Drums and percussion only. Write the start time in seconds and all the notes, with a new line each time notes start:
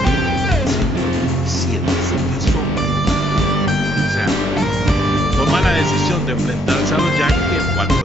0.07 kick, closed hi-hat
0.37 closed hi-hat
0.52 kick, closed hi-hat
0.67 snare, closed hi-hat
0.82 kick
0.97 closed hi-hat
1.13 closed hi-hat
1.28 closed hi-hat
1.44 snare
1.58 closed hi-hat
1.88 snare, closed hi-hat
2.18 closed hi-hat
2.47 kick, closed hi-hat
2.77 closed hi-hat
3.07 kick, snare, closed hi-hat
3.38 kick, closed hi-hat
3.68 closed hi-hat
3.82 snare
3.97 closed hi-hat
4.28 snare, closed hi-hat
4.58 closed hi-hat
4.73 closed hi-hat
4.87 kick, closed hi-hat
5.17 closed hi-hat
5.32 kick, closed hi-hat
5.47 snare, closed hi-hat
5.63 kick
5.78 closed hi-hat
5.93 closed hi-hat
6.08 closed hi-hat
6.39 closed hi-hat
6.68 snare, closed hi-hat
6.99 closed hi-hat
7.29 kick, closed hi-hat
7.60 closed hi-hat
7.90 kick, snare, closed hi-hat